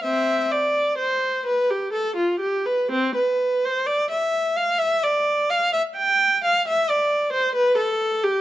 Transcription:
\new Staff \with { instrumentName = "Viola" } { \time 3/4 \key c \major \tempo 4 = 64 <c' e''>8 d''8 c''8 b'16 g'16 a'16 f'16 g'16 b'16 | c'16 b'8 c''16 d''16 e''8 f''16 e''16 d''8 f''16 | e''16 g''8 f''16 e''16 d''8 c''16 b'16 a'8 g'16 | }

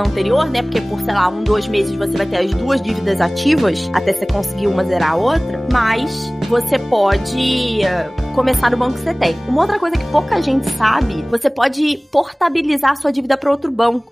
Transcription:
<<
  \new Staff \with { instrumentName = "Twelve-string acoustic guitar" } { \time 4/4 \key d \minor \tempo 4 = 85 <c g d' e' g'>8 <d' e' g'>8 <g d' e' g'>8 <d' e' g'>8 <c g d' e' g'>8 <d' e' g'>8 <g d' e' g'>8 <c' f' a'>8 | <f c' f' a'>8 <c' f' a'>8 <f c' f' a'>8 <c' f' a'>8 <f c' f' a'>8 <c' f' a'>8 <f c' f' a'>8 <c' f' a'>8 | <d f d' f' a'>8 <d' f' a'>8 <f d' f' a'>8 <d' f' a'>8 <d f d' f' a'>8 <d' f' a'>8 <f d' f' a'>8 <d' f' a'>8 | <d f bes d' g'>8 <bes d' g'>8 <f bes d' g'>8 <bes d' g'>8 <d f bes d' g'>8 <bes d' g'>8 <f bes d' g'>8 <bes d' g'>8 | }
  \new Staff \with { instrumentName = "Picked electric bass" } { \clef bass \time 4/4 \key d \minor c,2 c,4. f,8 | f,2 c,8 f,8. a,,16 c,16 d,16 | d,2 d,4. d,8 | d,2 d,8 d,4 d,8 | }
  \new DrumStaff \with { instrumentName = "Drums" } \drummode { \time 4/4 <hho bd>8 hho8 <hho sn>8 hho8 <hho bd>8 hho8 <hho sn>8 <hho bd>8 | hho8 hho8 <hho sn>8 hho8 <hho bd>8 hho8 <hho sn>8 <hho bd>8 | <hho bd>8 hho8 <hho sn>8 hho8 <hho bd>8 hho8 <hho sn>8 <hho bd>8 | <hho bd>8 hho8 <hho sn>8 hho8 <hho bd>8 hho8 <hho sn>8 <hho bd>8 | }
>>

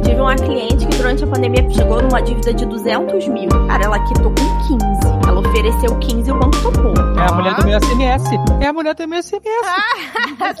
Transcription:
<<
  \new Staff \with { instrumentName = "Grand piano" } { \time 4/4 \key g \phrygian \tempo 4 = 139 d''8 c''8 bes'4 aes'4 g'4 | d''8 c''8 bes'4. c''8 d''4 | d'''8 c'''8 bes''4 bes''4 g''4 | d'''8 c'''8 bes''4. c'''8 d'''4 |
ees'''8 d'''8 c'''4 c'''4 aes''4 | }
  \new Staff \with { instrumentName = "Grand piano" } { \time 4/4 \key g \phrygian <aes f' g'>8. <aes f' g'>4 <aes f' aes'>4.~ <aes f' aes'>16 r8 | <aes f' g'>8. <aes f' bes'>4 <aes f' g'>8. <aes f' g'>4 <aes f' g'>8 | <g d' bes'>4~ <g d' bes'>16 r16 <g d' bes'>4.~ <g d' bes'>16 r16 <g d' bes'>8 | <g d' bes'>4~ <g d' bes'>16 r16 <g d' c''>4 <g d' bes'>4 <g d' bes'>8 |
<aes ees' c''>4~ <aes ees' c''>16 r16 <aes ees' c''>4.~ <aes ees' c''>16 r16 <aes ees' c''>8 | }
  \new Staff \with { instrumentName = "808-style bass" } { \clef bass \time 4/4 \key g \phrygian f,,8. f,16 r8 f,,4~ f,,16 aes,8. f,,8 | f,,8 f,,4 ees,,16 f,,16 r2 | g,,8. f,,16. g,,16. g,,4 aes,,8 g,,8 g,8 | g,,8 bes,,4 aes,,8~ aes,,32 bes,,8~ bes,,32 g,,8. g,,8 |
aes,,8. aes,16 r8 aes,,4~ aes,,16 c8. aes,,8 | }
  \new DrumStaff \with { instrumentName = "Drums" } \drummode { \time 4/4 <hh bd>8. hh16 r8 <hh bd>8 <hh sn>4 hh8 <hh bd>8 | <hh bd>8 ss16 hh16 r8 hh8 r4 r4 | <hh bd>8. hh16 r8 <hh bd>8 <hh sn>4 hh8 <hh bd>8 | <hh bd>8 ss16 hh16 r8 hh8 hh8. bd16 <hh sn>8 <hh bd>8 |
<hh bd>8. hh16 r8 <hh bd>8 <hh sn>4 hh8 <hh bd>8 | }
>>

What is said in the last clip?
Tive uma cliente que durante a pandemia chegou numa dívida de 200 mil. Cara, ela quitou com 15. Ela ofereceu 15 e o banco topou. É a mulher do meu SMS. É a mulher do meu SMS.